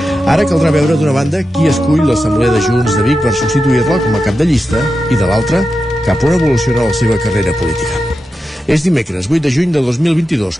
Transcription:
Already playing: F#2 C#4
0.24 ride
0.38 F2, ride
0.66 snare
0.82 G#2 G#3 B3 F4, snare, hi-hat pedal, ride
1.10 ride
1.25 F#2, ride
1.55 C#4
1.68 F2 F3 A#3 C#4, snare, hi-hat pedal, ride
1.99 D#4
2.10 C#2, ride
2.43 F#4
2.54 F#1, snare, hi-hat pedal, ride
2.84 D#3 A3 D4 A4
2.97 F1, ride
3.41 G1, snare, hi-hat pedal, ride
3.70 ride
3.84 A1 D#3 A3 D4
3.99 snare
4.13 snare
4.27 B1, snare, hi-hat pedal
4.56 kick, crash
4.69 A#1 D#3, kick, crash
4.73 G#3 A#4
4.81 C#4
4.99 crash
5.05 ride
5.11 crash
5.19 ride
5.31 crash
5.42 ride
5.48 crash
5.54 ride
5.62 crash
5.72 ride
5.83 crash
5.90 ride
5.96 crash
6.03 ride
6.15 crash
6.26 ride
6.33 crash
6.39 ride
6.46 crash
6.58 ride
6.69 crash
6.77 ride
6.83 crash
6.89 ride
7.01 crash
7.12 ride
7.20 crash
7.25 ride
7.32 crash
7.43 ride
7.54 crash
7.62 ride
7.69 crash
7.75 ride
7.86 crash
8.10 kick, crash

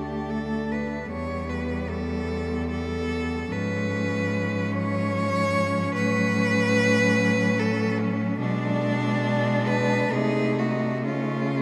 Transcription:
Already playing: D2 A3 D4 G4
0.30 A4
0.72 B4
1.11 E2 G3 B3 C#5
1.50 B4
1.90 A4
2.70 A4
3.52 G#2 F3 C#4 B4
4.72 C#5
5.95 A2 F#3 B4
7.59 A4
8.00 C#4
8.40 B2 G#3 D4
9.67 B4
10.12 C3 A3 D#4 G#4
10.59 F#4
11.04 C#3 C#4 F4

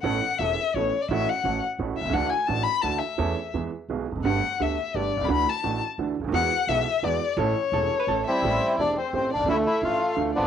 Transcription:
0.03 A1 A2 E3 B3 C#4 A4 F#5
0.38 E1 E2 E3 B3 C#4 A4 E5
0.74 A1 A2 E3 B3 C#4 A4 C#5
1.02 D5
1.09 A1 A2 E3 A3 C#4 F#4 E5
1.30 F#5
1.44 A1 A2 E3 A3 C#4 F#4
1.79 A1 A2 E3 A3 C#4 F#4
1.97 B1 E5
2.01 B1 C2
2.05 C2 C#2
2.13 D2 D3 E3 A3 D4 F#4 F#5
2.30 G#5
2.47 A1 A2 E3 A3 D4 F#4 A5
2.64 B5
2.82 D2 D3 E3 A3 D4 F#4 A5
2.99 E5
3.18 E2 E3 A3 C#4 A4
3.54 E2 E3 G#3 B3 G#4
3.89 B1 B2 E3 G#3 B3 G#4
4.11 E1 E2
4.16 F1 F2
4.20 F#1 F#2
4.24 G1 G2 D3 A3 B3 G4 F#5
4.60 D2 D3 A3 B3 G4 E5
4.94 G1 G2 D3 A3 B3 G4 D5
5.16 B1
5.21 C2 C#2 B5
5.28 D2 D3 E3 A3 D4 F#4 B5
5.49 A5
5.63 A1 A2 E3 A3 D4 F#4
5.98 D2 D3 E3 A3 D4 F#4
6.20 C#2
6.24 D2 D#2
6.28 D#2 E2
6.33 E2 E3 G#3 B3 F#4 F#5
6.67 B1 B2 E3 G#3 B3 F#4 E5
7.03 E2 E3 G#3 B3 F#4 D5
7.37 A1 A2 E3 A3 C#4 A4 C#5
7.72 E1 E2 E3 A3 C#4 A4
8.00 B4
8.07 A1 A2 E3 A3 C#4 A4
8.27 G3 C4 E4 E5
8.42 A1 A2 E3 A3 C4 G4
8.78 E1 E2 E3 A3 C4 D4 G4 D5
8.97 C4 C5
9.13 A1 A2 E3 A3 C4 G4 C5
9.33 B1 D4 D5
9.39 C2
9.43 C#2
9.48 D2 D3 E3 A3 D4 E4 F4 E5
9.67 E4 E5
9.82 A1 A2 E3 A3 D4 F4 F5
10.16 D2 D3 E3 A3 D4 F4
10.35 G#1 F3 B3 D4 D5
10.42 A1

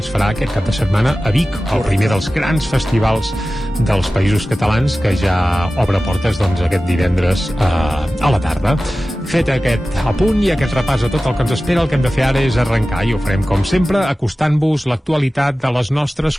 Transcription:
Already playing: G1 F3 A#3 D4 G4 C5
0.06 A#3
0.18 F3, mid tom, djembe slap, djembe tone, shaker
0.36 F1 D4, djembe slap, shaker
0.48 D4 D5, clap, shaker
0.65 G1 G3, mid tom
0.78 D3, kick, djembe tone, shaker
0.95 D4, shaker
1.07 D1 C4 D5, kick, mid tom, shaker
1.16 F5
1.24 A#3 D5, djembe tone
1.37 G1 F3, djembe bass, shaker
1.54 G3, kick, mid tom, shaker
1.67 A#3 F5, clap, shaker
1.84 G1 G3
1.96 F3 A#3 D4 G4, mid tom, shaker
2.13 G3, djembe tone, shaker
2.24 G1 F3 G3 A#3 C4 C5, kick, shaker
2.29 G4
2.43 A#3, mid tom
2.56 F3 A#4, djembe slap, djembe tone, shaker
2.73 F1 D4, djembe slap, shaker
2.86 D4, clap, mid tom, shaker
3.03 G1 G3, djembe bass
3.15 D3, kick, djembe tone, shaker
3.32 D4, kick, mid tom, shaker
3.45 D1 C4, shaker
3.62 A#3
3.74 G1 F3, mid tom, djembe slap, shaker
3.91 G3, djembe tone, shaker
4.03 F3 A#3 G4, clap, djembe bass, shaker
4.20 G1 G3, mid tom, djembe slap
4.33 D4, shaker
4.51 G3, djembe slap, shaker
4.62 D2 F#3 A3 D4 A4 C5, kick, mid tom, shaker
4.66 A4
4.80 A3
4.93 F3, djembe slap, djembe tone, shaker
5.10 C2 D4, mid tom, djembe slap, shaker
5.22 D4 D5, clap, shaker
5.39 D2 F#3
5.52 D3, kick, mid tom, djembe tone, shaker
5.69 D4, shaker
5.82 A1 C4 D5, kick, shaker
5.99 A3, mid tom, djembe tone
6.11 D2 F3, djembe bass, shaker
6.29 F#3, kick, shaker
6.41 A3 F5, clap, mid tom, shaker
6.59 D2 F#3
6.71 F#3 D4 A4, shaker
6.88 F#3, mid tom, djembe tone, shaker
7.00 F1 F3 G3 C4 D4 A4 C5, kick, shaker
7.18 A3
7.31 F3 C5, mid tom, djembe slap, djembe tone, shaker
7.47 D1 D4, djembe slap, shaker
7.60 D4, clap, shaker
7.78 F1 G3, mid tom, djembe bass
7.90 D3, kick, djembe tone, shaker
8.08 D4, kick, shaker
8.20 C2 C4, mid tom, shaker
8.37 A3
8.49 F1 G3, djembe slap, shaker
8.66 A3, mid tom, djembe tone, shaker
8.79 F3 D4 A4, clap, djembe bass, shaker
8.95 F1 A3, djembe slap
9.08 G3, mid tom, shaker
9.25 D4, djembe slap, shaker
9.36 G1 F3 G3 A#3 G4 C5, kick, shaker
9.41 G4
9.55 A#3
9.67 F3, mid tom, djembe slap, djembe tone, shaker
9.85 F1 D4, djembe slap, shaker
9.98 D4 D5, clap, shaker
10.14 G1 G3, mid tom
10.27 D3, kick, djembe tone, shaker
10.45 D4, shaker
10.51 F5
10.57 D1 A#3 D5, kick, mid tom, shaker
10.74 A#3, djembe tone
10.87 G1 F3, djembe bass, shaker
11.04 G3, kick, mid tom, shaker
11.17 A#3 F5, clap, shaker
11.34 G1 G3
11.46 F3 A#3 D4 G4, mid tom, shaker
11.64 G3, djembe tone, shaker
11.75 G1 F3 G3 A#3 F4 C5, kick, shaker
11.79 G4
11.93 A#3, mid tom
12.06 F3 A#4, djembe slap, djembe tone, shaker
12.23 F1 D4, djembe slap, shaker
12.36 D4, clap, mid tom, shaker
12.52 G1 G3, djembe bass
12.65 D3, kick, djembe tone, shaker
12.82 D4, kick, mid tom, shaker
12.96 D1 A#3, shaker
13.12 A#3
13.25 G1 F3, mid tom, djembe slap, shaker
13.42 G3, djembe tone, shaker
13.54 F3 A#3 G4, clap, djembe bass, shaker
13.71 G1 G3, mid tom, djembe slap
13.84 D4, shaker
14.01 G3, djembe slap, shaker

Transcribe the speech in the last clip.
es farà aquest cap de setmana a Vic, el Correcte. primer dels grans festivals dels països catalans, que ja obre portes doncs, aquest divendres eh, a la tarda. Fet aquest apunt i aquest repàs a tot el que ens espera, el que hem de fer ara és arrencar i ho farem com sempre acostant-vos l'actualitat de les nostres